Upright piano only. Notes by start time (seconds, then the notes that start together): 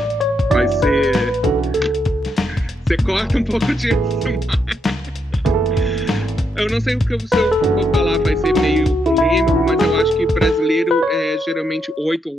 0.50 E3 D4 E4 F#4
1.43 E3 C#4 D4 F#4
3.90 E3 A3 B3 G#4
5.45 E3 A3 B3 G#4
5.54 A4
7.61 E3 C#4 D4 F#4
8.54 E3 C#4 D4 F#4
9.47 E3 C#4 D4 F4
9.55 F#4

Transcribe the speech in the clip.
vai ser. Você corta um pouco disso, mas... Eu não sei o que eu for falar, vai ser meio polêmico, mas eu acho que brasileiro é geralmente 8 ou